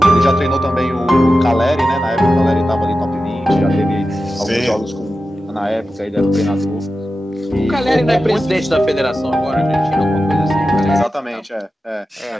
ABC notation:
X:1
M:9/8
L:1/16
Q:3/8=50
K:Cm
V:1 name="Felt piano"
d'6 c'4 b2 a6 | g12 z6 | z6 e3 g f a g2 a b a f |]
V:2 name="Felt piano" clef=bass
[F,,C,CA]6 [F,,C,CA]6 [F,,C,CA]6 | [G,,E,CG]12 [G,,D,=B,G]6 | C,,2 E,2 C2 G2 C2 E,2 G,,2 E,2 G,,2 |]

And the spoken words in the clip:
Ele já treinou também o, o Caleri, né? Na época o Caleri estava ali top 20, já teve alguns Sim. jogos com na época ele era o treinador. E o Caleri não é presidente muito... da federação agora, Argentina, alguma coisa assim? O Caleri Exatamente, é, é, é.